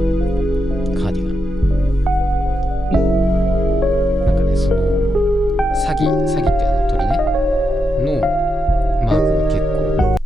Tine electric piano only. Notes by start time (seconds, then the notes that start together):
2.06 F#5
2.94 E5
3.82 C#5
4.71 A#4
5.15 G#4
5.59 G5
6.47 F5
6.99 G5
7.11 F5
7.19 D#5
7.27 F5
7.35 C#5
8.23 F5
9.11 D#5
9.99 F#5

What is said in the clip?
カーディガン。なんかねその詐欺詐欺ってあの鳥ねのマークが結構